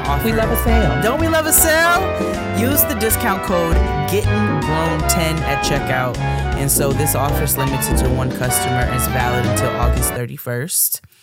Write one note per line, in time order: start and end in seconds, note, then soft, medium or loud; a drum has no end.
0.03 0.16 C#2 loud
0.03 0.28 A3 medium
0.03 0.27 C#4 medium
0.03 0.28 F#4 medium
0.03 kick soft
0.03 hi-hat pedal medium
0.03 ride medium
0.07 0.30 E4 medium
0.07 0.29 A4 medium
0.07 0.30 C#5 medium
0.07 0.30 F#5 medium
0.16 0.29 A1 medium
0.28 0.41 F#1 medium
0.28 0.41 A3 medium
0.28 0.42 C#4 medium
0.28 0.43 C#4 medium
0.28 0.42 E4 medium
0.28 0.43 F#4 medium
0.28 0.43 A4 medium
0.28 0.43 E5 medium
0.42 0.79 B1 medium
0.42 0.66 F#3 medium
0.42 0.59 F#3 medium
0.42 0.66 A3 medium
0.42 0.67 A3 medium
0.42 0.59 C#4 medium
0.42 0.66 D4 medium
0.42 0.59 E4 medium
0.42 0.67 E4 medium
0.42 0.67 F#4 medium
0.42 0.58 B4 medium
0.42 0.67 D5 medium
0.42 kick soft
0.42 ride medium
0.67 1.02 A3 medium
0.67 1.02 C#4 medium
0.67 1.03 E4 medium
0.67 1.02 F#4 medium
0.67 1.03 A4 medium
0.67 1.03 C#5 medium
0.67 1.03 F#5 loud
0.67 kick medium
0.67 crash medium
0.81 1.17 D2 loud
0.81 1.19 F#3 medium
0.81 1.19 A3 medium
0.81 1.19 B3 medium
0.81 1.19 C#4 medium
0.81 1.19 E4 medium
0.81 hi-hat pedal medium
1.04 1.16 A3 medium
1.04 1.17 C#4 medium
1.04 1.18 C#4 medium
1.04 1.16 E4 medium
1.04 1.19 F#4 medium
1.04 1.18 A4 medium
1.04 1.19 E5 medium
1.04 ride medium
1.17 1.56 F#2 loud
1.17 1.28 A3 medium
1.17 1.28 C4 medium
1.17 1.29 E4 medium
1.17 kick soft
1.17 ride medium
1.22 1.32 C4 medium
1.22 1.32 F#4 medium
1.22 1.32 A4 medium
1.22 1.32 E5 medium
1.42 1.54 A3 medium
1.42 1.54 C4 medium
1.42 1.57 E4 medium
1.42 1.54 F#4 medium
1.42 1.56 A4 medium
1.42 1.57 C5 medium
1.42 1.57 F#5 medium
1.55 1.94 E2 loud
1.55 1.67 A3 medium
1.55 1.66 C4 medium
1.55 1.67 F#4 medium
1.55 kick soft
1.55 hi-hat pedal medium
1.55 ride medium
1.60 1.70 E4 medium
1.60 1.70 A4 medium
1.60 1.70 C5 medium
1.60 1.70 F#5 medium
1.80 2.29 A3 medium
1.80 2.29 C4 medium
1.80 2.31 C4 medium
1.80 2.29 D#4 medium
1.84 2.31 G4 medium
1.84 2.31 A4 medium
1.84 2.31 D#5 loud
1.94 2.32 F2 medium
1.94 2.10 G3 medium
1.94 2.11 D#4 medium
1.94 2.11 F4 medium
1.94 2.11 A4 medium
1.94 kick soft
1.94 ride medium
2.19 2.32 G3 medium
2.19 2.32 A3 medium
2.19 2.32 C4 medium
2.19 2.32 D#4 medium
2.19 2.32 F4 medium
2.19 snare medium
2.32 2.70 G2 loud
2.32 2.68 A3 medium
2.32 2.68 C4 medium
2.32 2.70 D#4 medium
2.32 2.68 F4 medium
2.32 2.70 A4 medium
2.32 2.70 C5 medium
2.32 2.70 F5 medium
2.32 kick soft
2.32 hi-hat pedal medium
2.32 ride medium
2.56 2.69 G3 medium
2.56 2.69 A3 medium
2.56 2.70 B3 medium
2.56 2.70 D4 medium
2.56 2.70 F#4 medium
2.56 ride medium
2.70 3.08 E2 medium
2.70 2.93 G3 medium
2.70 2.93 B3 medium
2.70 2.95 D4 medium
2.70 2.93 E4 medium
2.70 2.95 G4 medium
2.70 2.95 E5 loud
2.70 kick soft
2.70 ride medium
2.74 2.95 B4 medium
2.95 3.08 B3 medium
2.95 3.08 D4 medium
2.95 3.10 D4 medium
2.95 3.10 F#4 medium
2.95 3.09 G4 medium
2.95 3.10 B4 medium
2.95 3.10 G5 loud
3.09 3.32 F#2 loud
3.09 3.33 B3 medium
3.09 3.33 D4 medium
3.09 3.33 F#4 medium
3.09 3.34 G4 medium
3.09 3.33 B4 medium
3.09 3.34 F#5 medium
3.09 kick soft
3.09 hi-hat pedal medium
3.09 ride medium
3.33 3.47 G3 medium
3.33 3.47 B3 medium
3.33 3.48 D4 medium
3.33 3.48 E4 medium
3.33 3.48 G4 medium
3.33 3.48 B4 medium
3.33 3.48 E5 medium
3.33 muted upright bass stroke soft
3.47 3.83 E2 medium
3.47 3.70 G3 medium
3.47 3.70 B3 medium
3.47 3.71 B3 medium
3.47 3.70 D4 medium
3.47 3.71 F#4 medium
3.47 3.71 G4 medium
3.47 3.71 D5 loud
3.47 kick soft
3.47 ride medium
3.70 4.20 G3 loud
3.70 3.84 G3 medium
3.70 3.84 A3 medium
3.70 3.84 B3 medium
3.70 4.10 B3 medium
3.70 4.20 D4 loud
3.70 3.84 D4 medium
3.70 4.10 D4 medium
3.70 4.10 D4 loud
3.70 3.84 F#4 medium
3.70 4.20 G4 loud
3.70 4.10 G4 medium
3.70 4.11 G4 medium
3.70 4.20 A4 loud
3.70 4.11 B4 loud
3.70 4.10 F#5 loud
3.70 kick medium
3.70 crash medium
3.84 4.22 G2 loud
3.84 hi-hat pedal medium
4.09 ride medium
4.24 4.61 G#2 medium
4.24 4.60 B2 medium
4.24 4.60 D#3 medium
4.24 4.60 G#3 loud
4.24 4.60 F#4 medium
4.24 4.60 B4 medium
4.24 4.60 D#5 medium
4.24 4.60 G#5 loud
4.24 kick soft
4.24 ride medium
4.48 4.60 D#3 medium
4.48 4.58 F#3 loud
4.48 4.60 A#3 medium
4.48 4.57 B3 medium
4.48 4.61 B3 medium
4.48 4.61 C#4 medium
4.48 4.58 C#4 medium
4.48 4.61 F#4 medium
4.48 4.57 A#4 loud
4.62 4.99 D#2 loud
4.62 4.98 A#2 loud
4.62 4.98 D#3 medium
4.62 4.98 F#3 loud
4.62 4.98 F#4 loud
4.62 4.98 B4 medium
4.62 4.98 D#5 medium
4.62 4.97 A#5 loud
4.62 kick soft
4.62 hi-hat pedal medium
4.62 ride medium
4.85 4.95 F3 loud
4.85 4.95 C#4 medium
4.85 4.96 D#4 loud
4.85 4.95 B4 loud
4.85 ride medium
4.99 5.37 C#2 medium
4.99 5.35 G#3 medium
4.99 5.35 B3 medium
4.99 5.37 D#4 medium
4.99 5.35 F4 medium
4.99 5.37 G#4 medium
4.99 5.37 B4 medium
4.99 5.37 F5 loud
4.99 kick soft
4.99 ride medium
5.37 5.50 B1 medium
5.37 5.76 B2 medium
5.37 5.76 F3 medium
5.37 5.76 G#3 medium
5.37 5.78 F4 medium
5.37 5.78 D#5 medium
5.37 5.78 G#5 loud
5.37 kick soft
5.37 hi-hat pedal medium
5.37 ride medium
5.41 5.78 B4 medium
5.50 5.62 G#1 medium
5.63 5.75 F1 medium
5.63 6.12 F#3 medium
5.63 6.12 G#3 medium
5.63 6.12 A#3 medium
5.63 6.12 C#4 medium
5.63 6.12 F4 medium
5.76 5.98 A#1 medium
5.76 6.00 A#3 medium
5.76 6.00 C#4 medium
5.76 6.01 C#4 medium
5.76 6.00 F#4 medium
5.76 6.02 G#4 medium
5.76 6.02 A#4 medium
5.76 6.02 F#5 medium
5.76 kick soft
5.76 ride medium
5.99 muted upright bass stroke soft
6.14 6.51 C#2 loud
6.14 6.37 C#3 medium
6.14 6.37 F3 medium
6.14 6.37 G#3 medium
6.14 kick soft
6.14 hi-hat pedal medium
6.14 ride medium
6.18 6.39 F4 medium
6.18 6.39 A#4 medium
6.18 6.39 C#5 medium
6.18 6.39 G#5 medium
6.38 6.52 A#3 medium
6.38 6.53 C#4 medium
6.38 6.52 F#4 medium
6.38 ride medium
6.43 6.55 C#4 medium
6.43 6.55 G#4 medium
6.43 6.55 A#4 medium
6.43 6.55 F#5 medium
6.52 6.89 A#1 medium
6.52 6.69 F#3 medium
6.52 6.69 A#3 medium
6.52 6.69 F4 medium
6.52 6.68 G#4 loud
6.52 kick soft
6.52 ride medium
6.75 6.89 F#3 medium
6.75 6.89 G#3 medium
6.75 6.89 A#3 medium
6.75 6.89 C#4 medium
6.75 6.89 F4 medium
6.90 7.27 G#1 loud
6.90 7.27 C#3 medium
6.90 7.27 F3 medium
6.90 7.26 G#3 medium
6.90 kick soft
6.90 hi-hat pedal medium
6.90 ride medium
6.94 7.28 F4 medium
6.94 7.28 A#4 medium
6.94 7.28 C#5 medium
6.94 7.28 G#5 medium
7.27 7.66 C2 loud
7.27 7.44 E3 medium
7.27 7.40 A#3 medium
7.27 7.44 C4 medium
7.27 7.44 D4 medium
7.27 7.41 E4 medium
7.27 7.41 G4 medium
7.27 7.44 A#4 loud
7.27 kick soft
7.27 ride medium
7.34 7.44 E4 medium
7.34 7.44 A#4 medium
7.34 7.44 D5 medium
7.34 7.44 G5 medium
7.55 7.61 E3 medium
7.55 7.61 G3 medium
7.55 7.61 A#3 medium
7.55 7.62 G4 medium
7.55 7.63 D5 loud
7.55 7.63 E5 medium
7.55 7.63 A#5 loud
7.67 8.04 D2 loud
7.67 7.91 A3 medium
7.67 kick soft
7.67 snare soft
7.67 hi-hat pedal medium
7.67 ride medium
7.71 7.92 F#4 medium
7.71 7.92 A#4 medium
7.71 7.92 D5 medium
7.71 7.92 A5 loud
7.89 8.40 E3 loud
7.89 8.40 G3 medium
7.89 8.40 A#3 medium
7.89 8.05 A#3 medium
7.89 8.40 C4 loud
7.89 8.40 C4 medium
7.89 8.40 D4 loud
7.89 8.40 D4 medium
7.89 8.40 E4 medium
7.89 8.05 E4 medium
7.89 8.05 G4 medium
7.89 8.40 A#4 loud
7.89 kick medium
7.96 8.07 E4 medium
7.96 8.07 A#4 medium
7.96 8.07 D5 medium
7.96 8.07 G5 medium
8.05 8.42 E2 medium
8.05 kick soft
8.05 ride medium
8.30 snare medium
8.43 8.81 F#2 loud
8.43 8.80 A#3 medium
8.43 8.80 F#4 medium
8.43 8.80 G4 medium
8.43 kick soft
8.43 hi-hat pedal medium
8.43 ride medium
8.48 8.82 E4 medium
8.48 8.81 A#4 medium
8.48 8.81 D5 loud
8.48 8.81 F#5 loud
8.68 ride medium
8.81 9.18 D2 loud
8.81 9.06 A3 loud
8.81 9.07 C#4 medium
8.81 9.06 E4 medium
8.81 kick soft
8.81 ride medium
8.86 9.08 C#4 medium
8.86 9.08 F#4 medium
8.86 9.08 A4 medium
8.86 9.08 E5 loud
9.06 9.21 E4 medium
9.06 9.19 G4 medium
9.06 9.21 C#5 medium
9.06 9.21 G5 loud
9.06 snare medium
9.10 9.21 A4 loud
9.20 9.56 G2 loud
9.20 9.43 A3 loud
9.20 9.42 C#4 medium
9.20 9.44 E4 medium
9.20 9.43 F#4 medium
9.20 9.44 A4 medium
9.20 9.44 C#5 medium
9.20 9.44 F#5 loud
9.20 kick soft
9.20 hi-hat pedal medium
9.20 ride medium
9.44 9.93 A3 loud
9.44 9.93 C#4 medium
9.44 9.92 E4 medium
9.44 9.94 F#4 medium
9.44 9.94 A4 loud
9.44 9.94 E5 loud
9.44 snare loud
9.44 ride medium
9.48 9.94 C#4 loud
9.55 9.94 F#2 medium
9.55 10.14 E3 medium
9.55 10.14 B3 medium
9.55 10.14 C#4 medium
9.55 10.14 F#4 medium
9.82 kick medium
9.82 ride medium
9.96 10.17 E2 loud
9.96 10.17 F#3 medium
9.96 10.17 A3 medium
9.96 10.17 D4 medium
9.96 10.17 E4 medium
9.96 10.17 D5 loud
9.96 kick soft
9.96 hi-hat pedal medium
9.96 ride medium
10.00 10.17 F#4 medium